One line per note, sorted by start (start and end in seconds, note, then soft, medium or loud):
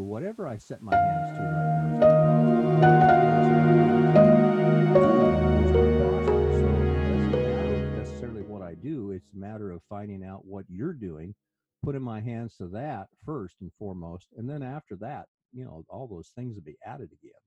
0.92 5.22 D#3 medium
0.92 2.05 F5 medium
1.59 6.91 A#3 medium
1.98 5.23 F4 medium
1.98 2.86 D#5 medium
2.26 9.48 F#4 medium
2.82 2.99 F#5 medium
3.01 3.09 F#5 medium
3.09 4.19 F5 medium
4.15 5.96 G#3 soft
4.15 4.98 D#5 medium
4.95 5.20 C#5 medium
5.22 9.48 D#2 medium
5.74 10.87 A#4 soft
5.95 9.47 C#3 medium
6.28 7.55 G#4 medium
6.36 9.47 G#3 medium
6.67 9.48 D#4 medium
7.33 12.48 B4 medium
8.41 10.23 D#4 medium